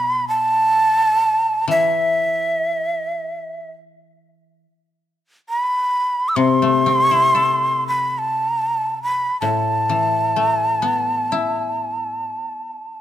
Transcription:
Already playing: koto B2, shakuhachi B5
0.28 shakuhachi A5
1.68 koto E3, shakuhachi E5
5.49 shakuhachi B5
6.29 shakuhachi E6
6.36 koto C3, shakuhachi C6
6.62 koto A3
6.86 koto C4
7.11 koto E4
7.35 koto A4
7.88 shakuhachi B5
8.18 shakuhachi A5
9.03 shakuhachi B5
9.41 koto A2, shakuhachi A5
9.89 koto E3
10.36 koto A3
10.82 koto B3
11.32 koto E4

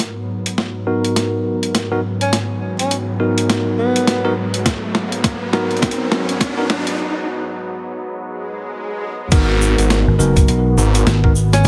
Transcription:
0.00 analog synth pad G#2 F#3 B3, snare, closed hi-hat, riser
0.46 closed hi-hat
0.58 snare
0.87 tine electric piano B3 D#4 F#4 A#4
1.05 closed hi-hat
1.16 snare, closed hi-hat
1.63 closed hi-hat
1.75 snare, closed hi-hat
1.92 tine electric piano B3 D#4 F#4 A#4
2.21 tenor saxophone C#4, closed hi-hat
2.33 snare, closed hi-hat
2.79 tenor saxophone C#4, closed hi-hat
2.91 closed hi-hat
3.20 tine electric piano B3 D#4 F#4 A#4
3.38 closed hi-hat
3.50 snare, closed hi-hat
3.78 tenor saxophone B3
3.96 closed hi-hat
4.07 snare, closed hi-hat
4.25 tine electric piano B3 D#4 F#4 A#4
4.54 closed hi-hat
4.66 kick, snare, closed hi-hat
4.95 snare
5.12 closed hi-hat
5.24 kick, snare, closed hi-hat
5.53 tine electric piano B3 D#4 F#4 A#4, snare
5.71 closed hi-hat
5.77 closed hi-hat
5.82 kick, snare, closed hi-hat
5.91 closed hi-hat
6.12 snare
6.29 closed hi-hat
6.41 kick, snare, closed hi-hat
6.57 tine electric piano B3 D#4 F#4 A#4
6.70 snare
6.87 closed hi-hat
8.15 swell
9.32 detuned saw bass G#1, analog synth pad G#3 B3 F#4, tine electric piano B3 D#4 F#4 A#4, kick, closed hi-hat, crash, shaker
9.61 shaker
9.78 detuned saw bass G#1, closed hi-hat, shaker
9.90 snare, closed hi-hat, shaker
10.07 slap bass G#1
10.19 slap bass F#1, tine electric piano B3 D#4 F#4 A#4, shaker
10.36 kick, closed hi-hat, shaker
10.48 slap bass B1, closed hi-hat, shaker
10.78 detuned saw bass G#1, shaker
10.95 closed hi-hat, shaker
11.06 slap bass G#1, snare, closed hi-hat, shaker
11.24 tine electric piano B3 D#4 F#4 A#4, kick
11.36 shaker
11.53 tenor saxophone C#4, snare, closed hi-hat, shaker

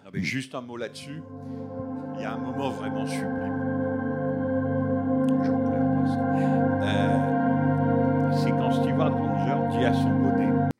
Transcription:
0.48 analog synth pad G2 D3 A#3 A4 F5, synth texture C4 C5
5.66 analog synth pad A#4

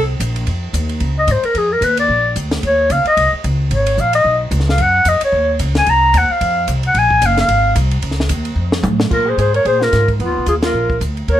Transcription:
Already playing: upright bass C2
0.20 upright bass A#1, kick, hi-hat pedal, ride
0.36 ride
0.47 upright bass F2, kick, ride
0.73 upright bass D#2, kick, hi-hat pedal, ride
0.89 ride
1.00 upright bass C#2, kick, ride
1.19 clarinet D#5
1.27 upright bass G#2, kick, hi-hat pedal, ride
1.31 clarinet C5
1.43 clarinet A#4, muted upright bass stroke, ride
1.54 upright bass F2, clarinet G#4, kick, ride
1.72 clarinet A#4
1.81 upright bass D#2, clarinet B4, kick, hi-hat pedal, ride
1.97 clarinet D5, ride
2.09 upright bass A#1, kick
2.36 upright bass D2, kick, hi-hat pedal, ride
2.51 snare, ride
2.63 upright bass D#2, clarinet C#5, kick, ride
2.90 upright bass C#2, clarinet F5, kick, hi-hat pedal, ride
3.05 clarinet D#5, muted upright bass stroke, ride
3.17 upright bass C2, kick, ride
3.33 muted upright bass stroke
3.44 upright bass C#2, kick, hi-hat pedal, ride
3.71 upright bass G#1, clarinet C#5, kick, ride
3.86 ride
3.98 upright bass A#1, clarinet F5, kick, hi-hat pedal
4.13 clarinet D#5, ride
4.24 upright bass B1, kick
4.51 upright bass C#2, kick, hi-hat pedal, ride
4.60 snare
4.69 clarinet F5, snare
4.78 upright bass F#2, clarinet F#5, kick, ride
5.05 upright bass F2, clarinet D#5, kick, hi-hat pedal, ride
5.21 clarinet C#5, muted upright bass stroke, ride
5.32 upright bass D#2, kick
5.59 upright bass C#2, kick, hi-hat pedal, ride
5.75 clarinet G#5, snare, ride
5.86 upright bass C2, clarinet A#5, kick, ride
6.14 upright bass D#2, kick, hi-hat pedal, ride
6.18 clarinet F#5
6.30 clarinet F5, muted upright bass stroke
6.41 upright bass F2, kick, ride
6.68 upright bass C2, kick, hi-hat pedal, ride
6.83 clarinet F#5, ride
6.94 upright bass A#1, clarinet G#5, kick, ride
7.10 kick
7.22 upright bass F#1, kick, hi-hat pedal, ride
7.26 clarinet F5
7.37 clarinet F5, snare, ride
7.48 upright bass G#1, kick, ride
7.75 upright bass C2, kick, hi-hat pedal, ride
7.91 ride
8.02 upright bass C#2, kick, ride
8.11 snare
8.20 snare
8.29 upright bass D#2, kick, hi-hat pedal, ride
8.45 ride
8.56 upright bass F2
8.72 snare
8.83 upright bass A2, hi-hat pedal, mid tom
9.00 snare
9.11 upright bass A#2, alto saxophone F4, clarinet A#4, kick, crash
9.26 alto saxophone G#4, clarinet C5
9.38 upright bass G#2, alto saxophone G#4, clarinet C5, kick, hi-hat pedal, ride
9.54 alto saxophone A#4, clarinet C#5, ride
9.65 upright bass A#2, alto saxophone G#4, clarinet C5, kick, ride
9.81 alto saxophone F4, clarinet A#4, snare
9.92 upright bass G#2, kick, snare, hi-hat pedal, ride
10.08 kick, ride
10.20 upright bass F2, alto saxophone B3, clarinet F4, kick, ride
10.28 upright bass D#2
10.37 upright bass B1
10.46 upright bass D#2, alto saxophone F4, clarinet G#4, kick, hi-hat pedal, ride
10.62 alto saxophone F4, clarinet A#4, snare, ride
10.73 upright bass A#1
10.90 kick
11.01 upright bass D2, kick, hi-hat pedal, ride
11.17 ride
11.28 upright bass D#2, alto saxophone A#4, clarinet C#5, kick, ride

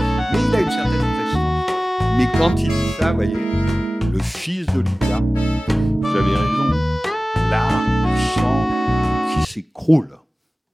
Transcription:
Already playing: fingered electric bass B1, tine electric piano A3 C#4 D#4
0.00 horn section D#4 A4 C#5, harmonica A4
0.19 harmonica F#5
0.32 fingered electric bass A1, tine electric piano A3 C#4 D#4, harmonica B4, cajon slap
0.54 harmonica A4
0.65 horn section D#4 A4 B4, harmonica F#5, muted fingered electric bass stroke, cajon slap
0.84 fingered electric bass B1, harmonica B4
1.00 harmonica A4, cajon bass
1.33 fingered electric bass D#2, harmonica F#4, cajon slap
1.68 cajon slap
2.00 fingered electric bass A1, cajon bass
2.33 fingered electric bass F#1, tine electric piano G#3 A#3 E4, horn section E4 G#4 A#4, cajon bass
2.52 fingered electric bass F#1
2.67 horn section E4 G#4 C#5, cajon slap
3.01 fingered electric bass E1, tine electric piano G#3 A#3 E4, cajon slap
3.34 horn section E4 G#4 A#4, muted fingered electric bass stroke, cajon slap
3.53 fingered electric bass F#1
3.68 cajon bass, cajon slap
4.01 fingered electric bass A#1, cajon slap
4.20 cajon slap
4.35 cajon slap
4.68 fingered electric bass F#2, cajon bass
4.86 cajon bass
5.01 fingered electric bass B1, tine electric piano A3 C#4 D#4, horn section C#4 D#4 A4, cajon bass
5.19 fingered electric bass B1
5.34 horn section C#4 D#4 A4, cajon slap
5.68 fingered electric bass A1, tine electric piano C#3 A3 D#4, cajon slap
6.01 horn section B3 D#4 A4, harmonica D5, muted fingered electric bass stroke, cajon slap
6.20 fingered electric bass B1
6.35 cajon bass
6.69 fingered electric bass D#2, harmonica B4, cajon slap
7.04 harmonica A4, cajon slap
7.36 fingered electric bass A1, cajon bass
7.70 tine electric piano A3 C#4 D#4, horn section C#4 D#4 A4, cajon bass
7.87 fingered electric bass B1
8.03 horn section C#4 D#4 A4, harmonica F#4, cajon slap
8.36 fingered electric bass A1, tine electric piano A3 C#4 D#4, harmonica F#4, cajon slap
8.69 horn section C#4 D#4 A4, muted fingered electric bass stroke, cajon slap
8.88 fingered electric bass B1
9.03 cajon bass, cajon slap
9.36 fingered electric bass D#2, cajon slap

